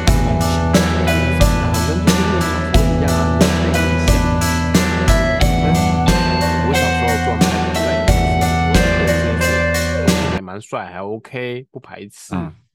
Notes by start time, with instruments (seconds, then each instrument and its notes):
Already playing: clean electric guitar D4
0.07 fingered electric bass E2, clean electric guitar E3, felt piano E5, kick, closed hi-hat
0.40 clean electric guitar D4, closed hi-hat
0.73 clean electric guitar E4, felt piano D5, snare, closed hi-hat
1.07 clean electric guitar B4, felt piano E5, closed hi-hat
1.40 clean electric guitar D4, felt piano D5, kick, closed hi-hat
1.74 clean electric guitar E4, closed hi-hat
2.07 clean electric guitar D4, snare, closed hi-hat
2.41 clean electric guitar E4, closed hi-hat
2.74 fingered electric bass E2, clean electric guitar E3, felt piano E5, kick, closed hi-hat
3.08 clean electric guitar D4, closed hi-hat
3.41 clean electric guitar E4, felt piano D5, snare, closed hi-hat
3.74 clean electric guitar B4, felt piano E5, closed hi-hat
4.08 clean electric guitar D4, felt piano D5, kick, closed hi-hat
4.41 clean electric guitar E4, closed hi-hat
4.74 clean electric guitar D4, snare, closed hi-hat
5.08 clean electric guitar E4, overdriven electric guitar E5, kick, closed hi-hat
5.40 fingered electric bass E2, clean electric guitar E3, felt piano D5, overdriven electric guitar F#5, kick, closed hi-hat
5.75 clean electric guitar D4, closed hi-hat
6.07 felt piano C5, clean electric guitar C5, overdriven electric guitar A5, kick, snare, closed hi-hat
6.41 clean electric guitar F#4, felt piano D5, closed hi-hat
6.74 felt piano C5, clean electric guitar C5, overdriven electric guitar F#5, closed hi-hat
7.08 clean electric guitar F#4, closed hi-hat
7.41 clean electric guitar D4, snare, closed hi-hat
7.74 clean electric guitar A3, overdriven electric guitar E5, closed hi-hat
8.07 fingered electric bass E2, clean electric guitar E3, felt piano D5, overdriven electric guitar F#5, kick, closed hi-hat
8.41 clean electric guitar D4, overdriven electric guitar F#5, closed hi-hat
8.74 felt piano C5, clean electric guitar C5, overdriven electric guitar D5, kick, snare, closed hi-hat
9.07 clean electric guitar F#4, felt piano D5, closed hi-hat
9.40 felt piano C5, clean electric guitar C5, overdriven electric guitar D5, closed hi-hat
9.74 clean electric guitar F#4, closed hi-hat
10.08 clean electric guitar D4, snare, closed hi-hat